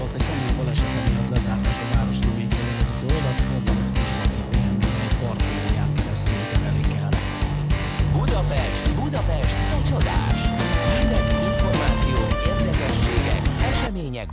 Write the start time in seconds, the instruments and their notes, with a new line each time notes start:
Already playing: distorted electric guitar G2 D3
0.20 picked electric bass G1, distorted electric guitar G2 D3 G3, kick, snare, open hi-hat
0.49 picked electric bass B1, distorted electric guitar G2 D3, kick
0.77 picked electric bass C2, distorted electric guitar C3 G3 C4, kick, open hi-hat
1.07 picked electric bass C2, distorted electric guitar C3 G3, kick
1.36 picked electric bass C2, distorted electric guitar C3 G3, kick, snare, open hi-hat
1.65 distorted electric guitar C3 G3 C4, kick
1.93 picked electric bass C2, distorted electric guitar C3 G3, kick, open hi-hat
2.22 distorted electric guitar C3 G3, kick
2.51 picked electric bass C2, distorted electric guitar C3 G3 C4, kick, snare, open hi-hat
2.80 picked electric bass C2, distorted electric guitar C3 G3, kick
3.09 picked electric bass C2, distorted electric guitar C3 G3 C4, kick, open hi-hat
3.37 picked electric bass C2, distorted electric guitar C3 G3, kick
3.66 picked electric bass C2, distorted electric guitar C3 G3, kick, snare, open hi-hat
3.95 picked electric bass C2, distorted electric guitar C3 G3 C4, kick
4.25 picked electric bass C2, distorted electric guitar C3 G3, kick, open hi-hat
4.54 picked electric bass C2, distorted electric guitar C3 G3, kick
4.81 picked electric bass C2, distorted electric guitar C3 G3 C4, kick, snare, open hi-hat
5.10 picked electric bass A1, distorted electric guitar C3 G3, kick
5.39 picked electric bass G1, distorted electric guitar G2 D3 G3, kick, open hi-hat
5.69 picked electric bass G1, distorted electric guitar G2 D3, kick
5.97 picked electric bass G1, distorted electric guitar G2 D3, kick, snare, open hi-hat
6.26 distorted electric guitar G2 D3 G3, kick
6.55 picked electric bass G1, distorted electric guitar G2 D3, kick, open hi-hat
6.84 distorted electric guitar G2 D3, kick
7.12 picked electric bass G1, distorted electric guitar G2 D3 G3, kick, snare, open hi-hat
7.42 picked electric bass G1, distorted electric guitar G2 D3, kick
7.69 picked electric bass G1, distorted electric guitar G2 D3 G3, kick, open hi-hat
7.99 picked electric bass G1, distorted electric guitar G2 D3, kick
8.27 picked electric bass G1, distorted electric guitar G2 D3, kick, snare, open hi-hat
8.57 picked electric bass G1, distorted electric guitar G2 D3 G3, kick
8.86 picked electric bass G1, distorted electric guitar G2 D3, kick, snare
9.15 picked electric bass G1, distorted electric guitar G2 D3, high tom
9.43 picked electric bass G1, distorted electric guitar G2 D3 G3, kick, mid tom
9.58 mid tom
9.72 picked electric bass D#1, distorted electric guitar G2 D3, floor tom
9.87 floor tom
10.01 picked electric bass D1, distorted electric guitar D2 A2, kick, crash
10.16 picked electric bass D1, distorted electric guitar D2 A2, kick
10.30 picked electric bass D1, distorted electric guitar D2 A2, lead electric guitar F5, kick, crash
10.44 picked electric bass D1, distorted electric guitar D2 A2, kick
10.58 picked electric bass A#1, distorted electric guitar A#2 F3, lead electric guitar D5, snare, crash
10.73 picked electric bass A1, distorted electric guitar A2 E3, kick
10.88 picked electric bass D1, distorted electric guitar D2 A2, kick, crash
11.02 picked electric bass D1, distorted electric guitar D2 A2, kick
11.16 picked electric bass D1, distorted electric guitar D2 A2, lead electric guitar D5, kick, crash
11.30 picked electric bass D1, distorted electric guitar D2 A2, kick
11.46 crash
11.59 picked electric bass D1, distorted electric guitar D2 A2, kick
11.73 picked electric bass G1, distorted electric guitar G2 D3, lead electric guitar C5, snare, crash
11.88 picked electric bass D1, distorted electric guitar D2 A2, kick
12.02 picked electric bass D1, distorted electric guitar D2 A2, kick, crash
12.17 picked electric bass D1, distorted electric guitar D2 A2, kick
12.31 lead electric guitar D5, muted overdriven electric guitar stroke, muted picked electric bass stroke, muted distorted electric guitar stroke, kick, crash
12.45 picked electric bass D1, distorted electric guitar D2 A2, kick
12.60 picked electric bass D1, distorted electric guitar D2 A2, kick, crash
12.73 picked electric bass D1, distorted electric guitar D2 A2, kick
12.88 picked electric bass D1, distorted electric guitar D2 A2, snare, crash
13.02 picked electric bass D#1, distorted electric guitar D#2 A#2, kick
13.15 picked electric bass F#1, distorted electric guitar F#2 C#3, kick, crash
13.30 picked electric bass D1, distorted electric guitar D2 A2, kick
13.45 picked electric bass D1, distorted electric guitar D2 A2, kick, crash
13.59 picked electric bass D1, distorted electric guitar D2 A2, kick
13.73 picked electric bass D#1, distorted electric guitar D#2 A#2, lead electric guitar F5, kick, crash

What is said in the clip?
ott egy kamion balesete miatt lezárták a Városnamény felé vezető oldalt, a forgalmat a Kisbagi pihenőhely parkolóján keresztül terelik el. Budapest, Budapest, te csodás! Hírek, információk, érdekességek, események